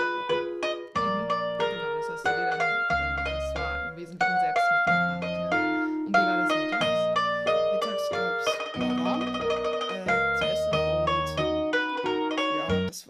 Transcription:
Already playing: F4 G#4 B4
0.00 B4
0.29 F4 G#4 B4
0.63 D#5
0.95 A#1 A#3 D5
1.30 D5
1.59 G#4 A#4 D5
2.24 G#4 A#4 D5 F#5
2.52 F#5
2.60 F5
2.90 C#2 C#4 F5
3.17 F5
3.25 D#5
3.55 B4 C#5 F5
4.21 B4 C#5 F#5
4.56 F5
4.86 F2 F3 F5
5.22 D#5
5.51 D#4 F4 A4 F5
6.14 D#4 F4 A4 F5
6.50 D#5
6.72 F5
6.80 A#1 A#3 D#5
7.16 D5
7.46 G#4 A#4 D#5 F5
7.82 D5
8.11 G#4 A#4 D5 F5
8.46 D#5
8.53 D#5
8.60 D#5
8.66 D#5
8.74 B1 B3 D#5
8.81 D#5
8.90 D#5
8.97 D#5
9.05 D#5
9.14 D#5
9.21 D#5
9.27 D#5
9.34 D#5
9.40 A#4 B4 D#5
9.50 D#5
9.56 D#5
9.64 D#5
9.73 D#5
9.81 D#5
9.89 D#5
10.06 C#2 A#4 B4 D#5 F5
10.41 D#2 D#5
10.71 D#2 D#3 D#5
11.07 C#5
11.37 C#4 D#4 F#4 D#5
11.73 B4
11.97 B4
12.03 C#4 D#4 F#4 A#4
12.31 D#5
12.37 C#5
12.68 F#2 F#3 A#4

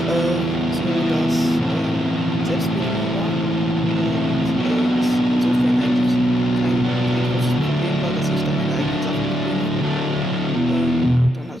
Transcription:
Already playing: E3 G3 B3 E4
0.83 E3 G3 B3
0.87 E4
1.58 A2 E3 A3 C4
1.63 E4
2.80 A2 E3 A3 C4 E4
3.82 A2 E3 A3 C4 E4
4.57 B2 F#3 B3 D4
5.80 B2 F#3 B3 D4
6.82 B2 F#3 B3 D4
7.58 D3 F#3 A3
7.62 D4
8.80 D3 F#3 A3 D4
9.80 D3 F#3 A3 D4
10.54 E2 B2 E3
11.03 E2 B2

